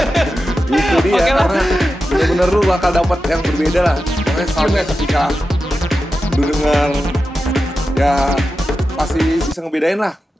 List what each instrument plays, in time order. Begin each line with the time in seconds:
0.06 analog synth bass F1, digital synth lead C4, closed hi-hat
0.16 digital synth lead F3, acid bass F#3, kick, snare, closed hi-hat
0.26 acid bass D#3, digital synth lead F3, closed hi-hat, high bongo
0.37 analog synth bass F1, digital synth lead F3, open hi-hat
0.47 analog synth bass F1, acid bass F3, digital synth lead C4, closed hi-hat
0.57 acid bass F3, kick, closed hi-hat, high bongo
0.67 closed hi-hat
0.78 analog synth bass F1, acid bass D#3, open hi-hat
0.88 analog synth bass C2, acid bass G#3, closed hi-hat
0.98 acid bass F4, kick, snare, open hi-hat, high bongo
1.09 acid bass F3, closed hi-hat
1.19 analog synth bass F1, acid bass D#3, open hi-hat
1.29 analog synth bass F1, closed hi-hat
1.39 acid bass G#3, digital synth lead F#4, kick, closed hi-hat, high bongo
1.50 acid bass F3, digital synth lead F#3, closed hi-hat
1.60 analog synth bass F#1, digital synth lead F#3, open hi-hat
1.70 analog synth bass F#1, acid bass F#3, digital synth lead F#4, closed hi-hat, high bongo
1.80 acid bass F#3, digital synth lead F#3, kick, snare, closed hi-hat
1.91 digital synth lead F#3, closed hi-hat
2.01 analog synth bass F#1, acid bass F3, digital synth lead D#4, open hi-hat
2.11 analog synth bass F#1, digital synth lead F#3, acid bass A#3, closed hi-hat, high bongo
2.22 digital synth lead F#3, acid bass F#4, kick, closed hi-hat
2.32 acid bass F#3, digital synth lead C#4, closed hi-hat
2.42 analog synth bass F#1, acid bass F3, digital synth lead F#3, open hi-hat
2.52 analog synth bass C#2, digital synth lead F#3, closed hi-hat, high bongo
2.63 acid bass G#3, digital synth lead F4, kick, snare, closed hi-hat
2.73 acid bass F3, digital synth lead F#3, closed hi-hat
2.83 analog synth bass F#1, digital synth lead F#4, open hi-hat, high bongo
2.93 analog synth bass F#1, digital synth lead F#3, acid bass F#3, closed hi-hat
3.04 digital synth lead F#3, acid bass F#3, kick, closed hi-hat
3.14 digital synth lead F#4, closed hi-hat
3.24 analog synth bass F#1, acid bass F3, digital synth lead F#3, open hi-hat, high bongo
3.35 analog synth bass F#1, acid bass A#3, digital synth lead F4, closed hi-hat
3.45 digital synth lead F#3, acid bass F#4, kick, snare, closed hi-hat
3.55 acid bass F#3, digital synth lead F#3, closed hi-hat
3.65 analog synth bass F#1, acid bass F3, digital synth lead F#3, open hi-hat, high bongo
3.76 analog synth bass F#1, digital synth lead D#4, closed hi-hat
3.86 acid bass G#3, kick, closed hi-hat
3.96 acid bass F3, closed hi-hat, high bongo
4.06 analog synth bass F#1, acid bass A#3, open hi-hat
4.17 analog synth bass C#2, acid bass G#3, closed hi-hat
4.27 acid bass F#3, kick, snare, open hi-hat
4.37 acid bass F#3, closed hi-hat, high bongo
4.48 analog synth bass F#1, acid bass F#3, open hi-hat
4.58 analog synth bass F#1, acid bass C#4, closed hi-hat
4.68 acid bass F3, digital synth lead F4, kick, closed hi-hat, crash
4.78 digital synth lead F3, closed hi-hat
4.89 analog synth bass F1, acid bass D#3, digital synth lead F3, open hi-hat, high bongo
4.99 analog synth bass F1, acid bass G#3, digital synth lead F4, closed hi-hat
5.09 digital synth lead F3, acid bass F4, kick, snare, closed hi-hat
5.20 acid bass F3, digital synth lead F3, closed hi-hat
5.30 analog synth bass F1, acid bass D#3, digital synth lead C4, open hi-hat, high bongo
5.40 analog synth bass F1, digital synth lead F3, closed hi-hat
5.50 digital synth lead F3, acid bass F#3, kick, closed hi-hat
5.61 acid bass D#3, digital synth lead C4, closed hi-hat
5.71 analog synth bass F1, digital synth lead F3, acid bass C4, open hi-hat, high bongo
5.81 analog synth bass C2, digital synth lead F3, acid bass F3, closed hi-hat
5.91 acid bass F3, digital synth lead D#4, kick, snare, closed hi-hat
6.02 digital synth lead F3, closed hi-hat, high bongo
6.12 analog synth bass F1, acid bass D#3, digital synth lead F4, open hi-hat
6.22 analog synth bass F1, digital synth lead F3, acid bass G#3, closed hi-hat
6.32 digital synth lead F3, acid bass F4, kick, closed hi-hat
6.43 acid bass F3, digital synth lead F4, closed hi-hat, high bongo
6.53 analog synth bass F1, acid bass D#3, digital synth lead F3, open hi-hat
6.63 analog synth bass F1, digital synth lead C4, closed hi-hat
6.74 digital synth lead F3, acid bass F#3, kick, snare, closed hi-hat
6.84 acid bass D#3, digital synth lead F3, closed hi-hat, high bongo
6.94 analog synth bass F1, digital synth lead F3, acid bass C4, open hi-hat
7.04 analog synth bass F1, acid bass F3, digital synth lead C4, closed hi-hat
7.15 acid bass F3, kick, closed hi-hat, high bongo
7.25 closed hi-hat
7.35 analog synth bass F1, acid bass D#3, open hi-hat
7.46 analog synth bass C2, acid bass G#3, closed hi-hat
7.56 acid bass F4, kick, snare, open hi-hat, high bongo
7.66 acid bass F3, closed hi-hat
7.76 analog synth bass F1, acid bass D#3, open hi-hat
7.87 analog synth bass F1, closed hi-hat
7.97 acid bass G#3, digital synth lead F#4, kick, closed hi-hat, high bongo
8.07 acid bass F3, digital synth lead F#3, closed hi-hat
8.17 analog synth bass F#1, digital synth lead F#3, acid bass C#4, open hi-hat
8.28 analog synth bass F#1, acid bass F#3, digital synth lead F#4, closed hi-hat, high bongo
8.38 acid bass F#3, digital synth lead F#3, kick, snare, closed hi-hat
8.48 digital synth lead F#3, closed hi-hat
8.59 analog synth bass F#1, acid bass F3, digital synth lead D#4, open hi-hat
8.69 analog synth bass F#1, digital synth lead F#3, acid bass A#3, high bongo
8.79 digital synth lead F#3, acid bass F#4, kick, closed hi-hat
8.89 acid bass F#3, digital synth lead C#4, closed hi-hat
9.00 analog synth bass F#1, acid bass F3, digital synth lead F#3, open hi-hat
9.10 analog synth bass C#2, digital synth lead F#3, closed hi-hat, high bongo
9.20 acid bass G#3, digital synth lead F4, kick, snare, closed hi-hat
9.30 acid bass F3, digital synth lead F#3, closed hi-hat
9.41 analog synth bass F#1, acid bass C#4, digital synth lead F#4, open hi-hat, high bongo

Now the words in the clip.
itu dia Oke lah. karena bener-bener lu bakal dapat yang berbeda lah makanya soundnya ketika lu denger ya pasti bisa ngebedain lah